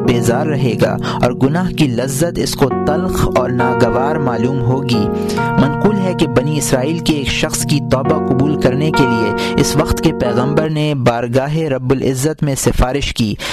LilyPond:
<<
  \new Staff \with { instrumentName = "Tine electric piano" } { \time 6/8 \key fis \major \tempo 4. = 45 <fis fis'>2~ <fis fis'>8 r8 | <fis fis'>4 <ais ais'>4. <gis gis'>8 | ais'2~ ais'8 r8 | <fis fis'>4 <ais ais'>4. <gis gis'>8 | }
  \new Staff \with { instrumentName = "Tine electric piano" } { \clef bass \time 6/8 \key fis \major <b, dis ais>8 r2 r8 | <fis, ais eis'>2~ <fis, ais eis'>8 <fis, eis ais>8 | <b, dis ais>4. r4 <b, dis ais>8 | <fis, ais eis'>4. r4. | }
>>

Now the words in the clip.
بیزار رہے گا، اور گناہ کی لذت اس کو تلخ اور ناگوار معلوم ہوگی۔ منقول ہے کہ بنی اسرائیل کے ایک شخص کی توبہ قبول کرنے کے لیے اس وقت کے پیغمبر نے بارگاہ رب العزت میں سفارش کی۔